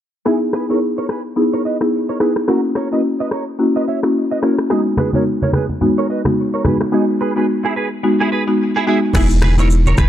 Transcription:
0.25 marimba B3 D#4 E4 G#4, clean electric guitar E4 G#4, finger snap, cross-stick
0.53 clean electric guitar G#4 B4, finger snap, cross-stick
0.69 marimba B3 D#4 E4 G#4, clean electric guitar A#4 C#5
0.98 clean electric guitar A#4 C#5
1.09 clean electric guitar G#4 B4, finger snap, cross-stick
1.36 marimba B3 D#4 E4 G#4
1.53 clean electric guitar A#4 C#5
1.65 clean electric guitar B4 D#5
1.81 marimba B3 D#4 E4 G#4, finger snap, cross-stick
2.09 clean electric guitar A#4 C#5
2.20 marimba B3 D#4 E4 G#4, clean electric guitar G#4 B4, finger snap, cross-stick
2.36 finger snap, cross-stick
2.48 marimba A#3 C#4 E4 F#4, clean electric guitar F#4 A#4, finger snap, cross-stick
2.75 clean electric guitar A#4 C#5, finger snap, cross-stick
2.92 marimba A#3 C#4 E4 F#4, clean electric guitar B4 D#5
3.20 clean electric guitar B4 D#5
3.31 clean electric guitar A#4 C#5, finger snap, cross-stick
3.59 marimba A#3 C#4 E4 F#4
3.76 clean electric guitar B4 D#5
3.88 clean electric guitar C#5 E5
4.03 marimba A#3 C#4 E4 F#4, finger snap, cross-stick
4.31 clean electric guitar B4 D#5
4.42 marimba A#3 C#4 E4 F#4, clean electric guitar A#4 C#5, finger snap, cross-stick
4.58 finger snap, cross-stick
4.70 marimba G#3 B3 D#4 F#4, clean electric guitar D#4 G#4, finger snap, cross-stick, shaker
4.86 shaker
4.97 clean electric guitar G#4 B4, finger snap, cross-stick, high conga
5.13 marimba G#3 B3 D#4 F#4, clean electric guitar A#4 C#5, high conga, shaker
5.26 shaker
5.42 clean electric guitar A#4 C#5, high conga, shaker
5.53 clean electric guitar G#4 B4, finger snap, cross-stick, high conga, shaker
5.69 high conga, shaker
5.81 marimba G#3 B3 D#4 F#4, low conga, shaker
5.97 clean electric guitar A#4 C#5, shaker
6.10 clean electric guitar B4 D#5
6.25 marimba G#3 B3 D#4 F#4, finger snap, cross-stick, high conga, shaker
6.36 shaker
6.54 clean electric guitar A#4 C#5
6.64 marimba G#3 B3 D#4 F#4, clean electric guitar G#4 B4, finger snap, cross-stick, high conga, low conga
6.81 finger snap, cross-stick, shaker
6.92 marimba G#3 B3 D#4 F#4, clean electric guitar D#4 G#4
7.21 clean electric guitar G#4 B4
7.36 marimba G#3 B3 D#4 F#4, clean electric guitar G#4 B4
7.65 clean electric guitar E4 G#4
7.76 clean electric guitar G#4 B4
8.03 marimba G#3 B3 D#4 F#4
8.20 clean electric guitar E4 G#4
8.32 clean electric guitar G#4 B4
8.47 marimba G#3 B3 D#4 F#4
8.76 clean electric guitar E4 G#4
8.87 marimba G#3 B3 D#4 F#4, clean electric guitar E4 G#4
9.13 sub bass E1, marimba G#3 B3 D#4 E4, clean electric guitar E4 G#4, finger snap, kick, cross-stick, crash, low conga, shaker
9.31 shaker
9.42 clean electric guitar G#4 B4, finger snap, cross-stick, high conga
9.57 marimba G#3 B3 D#4 E4, clean electric guitar A#4 C#5, high conga, shaker
9.70 shaker
9.86 clean electric guitar A#4 C#5, high conga, shaker
9.97 sub bass D#1, clean electric guitar G#4 B4, finger snap, kick, cross-stick, high conga, shaker

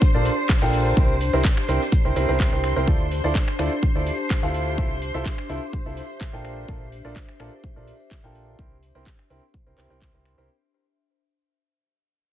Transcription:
Already playing: ambient pad D4 G4 C5 D5, string machine C5 C6
0.02 kick, shaker
0.14 fingered electric bass A#1, grand piano D4 F4 A4 A#4 D5
0.25 open hi-hat, shaker
0.49 kick, snare, clap, open hi-hat
0.62 fingered electric bass A#1, grand piano D4 F4 A4 A#4 G5, snare
0.73 open hi-hat, shaker
0.97 grand piano C4 E4 G4 A#4 C5, ambient pad D4, kick, shaker
1.21 open hi-hat, shaker
1.33 fingered electric bass C2, grand piano C4 E4 G4 A#4 C5
1.44 kick, snare, clap, shaker
1.57 finger snap, snare
1.68 fingered electric bass C2, grand piano C4 E4 G4 A#4 C5, open hi-hat, shaker
1.81 snare
1.92 kick, shaker
2.05 fingered electric bass C2, grand piano C4 E4 G4 A#4 C5, closed hi-hat
2.16 fingered electric bass C2, grand piano C4 E4 G4 A#4 C5, open hi-hat, shaker
2.29 fingered electric bass C2, grand piano C4 E4 G4 A#4 C5
2.40 kick, snare, clap, shaker
2.52 fingered electric bass C2, grand piano C4 E4 G4 A#4 C5
2.63 finger snap, open hi-hat, shaker
2.76 fingered electric bass C2, grand piano C4 E4 G4 A#4 C5
2.87 grand piano E4 F4 A4 C5 D5, string machine C5 C6, kick
3.01 ambient pad G4 C5
3.11 open hi-hat
3.24 fingered electric bass D2, grand piano E4 F4 A4 C5 D5
3.35 kick, clap
3.48 finger snap
3.59 fingered electric bass D2, grand piano E4 F4 A4 C5 D5, finger snap, open hi-hat
3.83 kick
3.95 fingered electric bass D2, grand piano E4 F4 A4 C5 D5
4.07 open hi-hat
4.30 kick, clap
4.43 fingered electric bass D2, grand piano E4 F4 A4 C5 F5
4.54 open hi-hat
4.78 grand piano E4 F4 A4 C5 E5, kick
5.02 open hi-hat
5.11 fingered electric bass C2, grand piano E4 F4 A4 C5 E5, ambient pad E5
5.26 kick, clap
5.38 finger snap
5.49 fingered electric bass C2, grand piano E4 F4 A4 C5 E5, open hi-hat
5.73 kick
5.86 fingered electric bass C2, grand piano E4 F4 A4 C5 E5
5.97 open hi-hat
6.21 kick, clap
6.33 fingered electric bass A#1, grand piano D4 F4 A4 A#4 G5
6.45 finger snap, open hi-hat
6.68 fingered electric bass A#1, grand piano D4 F4 A4 A#4 D5, kick
6.92 open hi-hat
7.05 fingered electric bass A#1, grand piano D4 F4 A4 A#4 D5
7.16 kick, clap
7.29 finger snap
7.40 fingered electric bass A#1, grand piano D4 F4 A4 A#4 D5, finger snap, open hi-hat
7.64 kick
7.76 fingered electric bass A#1, grand piano D4 F4 A4 A#4 D5
7.87 open hi-hat
8.11 kick, clap
8.24 fingered electric bass A#1, grand piano D4 F4 A4 A#4 G5
8.35 open hi-hat
8.59 grand piano C4 E4 G4 A#4 C5, kick
8.83 open hi-hat
8.95 fingered electric bass C2, grand piano C4 E4 G4 A#4 C5
9.06 kick, clap
9.19 finger snap
9.30 fingered electric bass C2, grand piano C4 E4 G4 A#4 C5, open hi-hat
9.54 kick
9.67 fingered electric bass C2, grand piano C4 E4 G4 A#4 C5
9.78 fingered electric bass C2, grand piano C4 E4 G4 A#4 C5, clap, open hi-hat
9.90 fingered electric bass C2, grand piano C4 E4 G4 A#4 C5
10.02 kick, clap
10.14 fingered electric bass C2, grand piano C4 E4 G4 A#4 C5
10.25 finger snap, open hi-hat
10.38 fingered electric bass C2, grand piano C4 E4 G4 A#4 C5

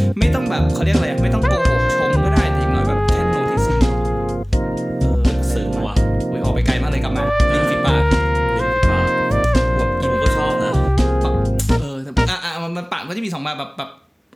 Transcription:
Already playing: tonewheel organ C3 F3 A#3 C4
0.21 fingered electric bass D#2, tonewheel organ C3 F3 A#3 D4, kick, closed hi-hat
0.46 muted fingered electric bass stroke, closed hi-hat
0.59 fingered electric bass D#2
0.70 closed hi-hat
0.82 fingered electric bass D#2
0.93 tonewheel organ C3 F3 A#3 C4, snare, closed hi-hat
1.05 muted fingered electric bass stroke
1.18 fingered electric bass A#1, closed hi-hat
1.41 fingered electric bass C2, trumpet C5, closed hi-hat
1.48 trumpet D5
1.58 trumpet C5
1.64 fingered electric bass A#1, tonewheel organ C3 F3 A#3 D4, kick, closed hi-hat
1.89 closed hi-hat
2.02 muted fingered electric bass stroke
2.13 fingered electric bass D2, trumpet G4, closed hi-hat
2.25 fingered electric bass D2
2.36 tonewheel organ C3 F3 A#3 D4, kick, snare, closed hi-hat
2.61 closed hi-hat
2.73 fingered electric bass G1
2.85 trumpet G#4, closed hi-hat
3.08 fingered electric bass F1, tonewheel organ C3 F3 A#3 D#4, kick, closed hi-hat
3.33 closed hi-hat
3.45 muted fingered electric bass stroke
3.56 fingered electric bass G#1, trumpet A#4, closed hi-hat
3.69 fingered electric bass A#1
3.80 tonewheel organ C3 F3 A#3 F4, trumpet G#4, kick, snare, closed hi-hat
4.05 closed hi-hat
4.17 fingered electric bass G1
4.29 closed hi-hat
4.52 fingered electric bass G#1, tonewheel organ C3 F3 A#3 D#4, kick, closed hi-hat
4.77 closed hi-hat
4.89 muted fingered electric bass stroke
5.01 fingered electric bass C2, closed hi-hat
5.13 fingered electric bass C2
5.24 tonewheel organ C3 F3 A#3 D4, kick, snare, closed hi-hat
5.49 closed hi-hat
5.60 fingered electric bass G#1
5.73 closed hi-hat
5.96 fingered electric bass G#1, tonewheel organ C3 F3 A#3 D#4, kick, closed hi-hat
6.20 closed hi-hat
6.32 muted fingered electric bass stroke
6.43 fingered electric bass G#1, closed hi-hat
6.56 fingered electric bass A#1
6.67 tonewheel organ C3 F3 A#3 D4, kick, snare, closed hi-hat
6.92 closed hi-hat
7.04 fingered electric bass G#1
7.16 trumpet D5, closed hi-hat
7.39 fingered electric bass A#1, tonewheel organ C3 F3 A#3 D4, kick, closed hi-hat
7.64 closed hi-hat
7.75 muted fingered electric bass stroke
7.87 fingered electric bass D2, trumpet A#4, closed hi-hat
7.99 fingered electric bass D2
8.11 tonewheel organ C3 F3 A#3 F4, kick, snare, closed hi-hat
8.35 closed hi-hat
8.47 fingered electric bass A#1
8.59 trumpet C5, closed hi-hat
8.82 fingered electric bass F1, tonewheel organ C3 F3 A#3 D#4, kick, closed hi-hat
9.07 closed hi-hat
9.20 muted fingered electric bass stroke
9.30 fingered electric bass G#1, trumpet D5, closed hi-hat
9.43 fingered electric bass A#1
9.54 tonewheel organ C3 F3 A#3 D4, trumpet C5, kick, snare, closed hi-hat
9.79 closed hi-hat
9.91 fingered electric bass F1
10.03 trumpet C5, closed hi-hat
10.26 fingered electric bass G#1, tonewheel organ C3 F3 A#3 D#4, kick, closed hi-hat
10.50 closed hi-hat
10.62 muted fingered electric bass stroke
10.73 fingered electric bass C2, trumpet G4, closed hi-hat
10.86 fingered electric bass C2
10.98 tonewheel organ C3 F3 A#3 C4, trumpet G#4, kick, snare, closed hi-hat
11.21 closed hi-hat
11.34 fingered electric bass G#1
11.45 closed hi-hat
11.69 fingered electric bass A#1, tonewheel organ G#3 A#3 D4, trumpet A#4, kick, snare
12.16 fingered electric bass A#1, tonewheel organ G#3 A#3 D4, trumpet A#4, kick, snare

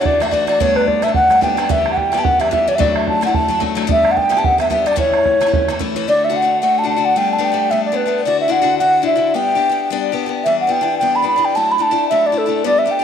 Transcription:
0.00 steel-string acoustic guitar E3 A3 D4 F#4
0.05 flute D5, bodhran
0.20 steel-string acoustic guitar E3 A3 D4 F#4, flute E5, bodhran
0.29 steel-string acoustic guitar E3 A3, flute D5 E5, bodhran
0.33 steel-string acoustic guitar D4 F#4
0.47 steel-string acoustic guitar E3 A3 D4 F#4, flute D5, bodhran
0.60 steel-string acoustic guitar G3 A3 B3 D4, flute C#5, bodhran
0.76 flute B4, bodhran
0.88 flute D5, bodhran
1.02 steel-string acoustic guitar G3 A3 B3 D4, flute E5, bodhran
1.07 steel-string acoustic guitar A3 B3 D4
1.14 flute F#5, bodhran
1.30 steel-string acoustic guitar G3 A3 B3 D4, bodhran
1.41 steel-string acoustic guitar G3 A3 B3 D4, flute G5, bodhran
1.57 steel-string acoustic guitar G3 A3 B3 D4, bodhran
1.69 steel-string acoustic guitar E3 G3 B3 G4, flute E5, bodhran
1.86 bodhran
1.93 flute F#5
1.97 flute G5, bodhran
2.12 steel-string acoustic guitar E3 G3 B3 G4, bodhran
2.17 steel-string acoustic guitar G3 B3 G4, flute A5
2.24 flute F#5, bodhran
2.39 steel-string acoustic guitar E3 G3 B3 G4, flute E5, bodhran
2.51 steel-string acoustic guitar E3 G3 B3 G4, flute E5, bodhran
2.67 steel-string acoustic guitar E3 G3 B3 G4, flute C#5
2.75 steel-string acoustic guitar F#3 A3 D4, flute E5
2.80 steel-string acoustic guitar E4, flute D5, bodhran
2.96 flute E5, bodhran
3.07 flute A5, bodhran
3.21 steel-string acoustic guitar F#3 A3 D4 E4, bodhran
3.25 steel-string acoustic guitar A3 D4 E4, flute F#5
3.34 flute A5, bodhran
3.48 steel-string acoustic guitar F#3 A3 D4 E4
3.60 steel-string acoustic guitar F#3 A3 D4 E4, bodhran
3.75 steel-string acoustic guitar F#3 A3 D4 E4, bodhran
3.87 steel-string acoustic guitar G3 B3 D4 G4, bodhran
3.92 flute E5
4.05 bodhran
4.11 flute F#5
4.17 flute G5, bodhran
4.29 steel-string acoustic guitar G3 B3 D4 G4, bodhran
4.37 steel-string acoustic guitar B3 D4 G4, flute A5
4.44 flute F#5, bodhran
4.58 steel-string acoustic guitar G3 B3 D4 G4, flute E5, bodhran
4.70 steel-string acoustic guitar G3 B3 D4 G4, flute E5, bodhran
4.86 steel-string acoustic guitar G3 B3 D4 G4, flute D5, bodhran
4.96 steel-string acoustic guitar A2 E3 A3 C#4 E4, flute C#5, bodhran
5.14 bodhran
5.25 bodhran
5.41 steel-string acoustic guitar E3 A3 C#4 E4, bodhran
5.46 steel-string acoustic guitar A3 C#4 E4
5.53 bodhran
5.68 steel-string acoustic guitar E3 A3 C#4 E4, bodhran
5.79 steel-string acoustic guitar E3 A3 C#4 E4, bodhran
5.96 steel-string acoustic guitar E3 A3 C#4 E4
6.08 steel-string acoustic guitar D3 A3 D4 F#4, flute D5
6.25 flute E5
6.29 steel-string acoustic guitar D3 A3 D4 F#4
6.36 flute F#5
6.42 steel-string acoustic guitar D3 A3 D4 F#4
6.61 steel-string acoustic guitar D3 A3 D4 F#4, flute F#5
6.79 flute A5
6.83 steel-string acoustic guitar D3 A3 D4 F#4
6.89 flute A5
6.96 steel-string acoustic guitar D3 A3 D4 F#4
7.05 flute F#5
7.16 steel-string acoustic guitar G3 A3 B3 D4, flute G5
7.33 flute A5
7.38 steel-string acoustic guitar G3 A3 B3 D4
7.43 flute G5
7.52 steel-string acoustic guitar G3 A3 B3 D4
7.71 steel-string acoustic guitar G3 A3 B3 D4, flute E5
7.85 flute D5
7.92 steel-string acoustic guitar G3 A3 B3 D4
7.96 flute B4
8.06 steel-string acoustic guitar G3 A3 B3 D4
8.25 steel-string acoustic guitar D3 D4 E4 F#4, flute D5
8.40 flute E5
8.48 steel-string acoustic guitar D3 D4 E4 F#4, flute F#5
8.62 steel-string acoustic guitar D3 D4 E4 F#4
8.78 steel-string acoustic guitar D3 D4 E4 F#4, flute F#5
9.02 steel-string acoustic guitar D3 D4 E4 F#4
9.06 flute E5
9.15 steel-string acoustic guitar D3 D4 E4 F#4
9.34 steel-string acoustic guitar G3 B3 D4 G4, flute G5
9.55 steel-string acoustic guitar B3 D4 G4
9.69 steel-string acoustic guitar B3 D4 G4
9.90 steel-string acoustic guitar G3 B3 D4 G4
10.12 steel-string acoustic guitar B3 D4 G4
10.26 steel-string acoustic guitar B3 D4 G4
10.44 steel-string acoustic guitar E3 G3 B3 D4, flute E5
10.61 flute F#5
10.67 steel-string acoustic guitar E3 G3 B3 D4
10.71 flute G5
10.81 steel-string acoustic guitar E3 G3 B3 D4
10.98 steel-string acoustic guitar E3 G3, flute G5
11.02 steel-string acoustic guitar B3 D4
11.16 flute B5
11.22 steel-string acoustic guitar E3 G3 B3 D4
11.28 flute B5
11.36 steel-string acoustic guitar E3 G3 B3 D4
11.45 flute G5
11.55 steel-string acoustic guitar F#3 A3 D4 E4, flute A5
11.72 flute B5
11.78 steel-string acoustic guitar A3 D4 E4
11.82 flute A5
11.91 steel-string acoustic guitar A3 D4 E4
12.09 steel-string acoustic guitar F#3 A3 D4 E4, flute E5
12.26 flute D5
12.32 steel-string acoustic guitar A3 D4 E4
12.38 flute A4
12.46 steel-string acoustic guitar A3 D4 E4
12.64 steel-string acoustic guitar G3 B3 D4 G4, flute D5
12.79 flute E5
12.86 steel-string acoustic guitar B3 D4 G4
12.91 flute G5
12.99 steel-string acoustic guitar D4 G4

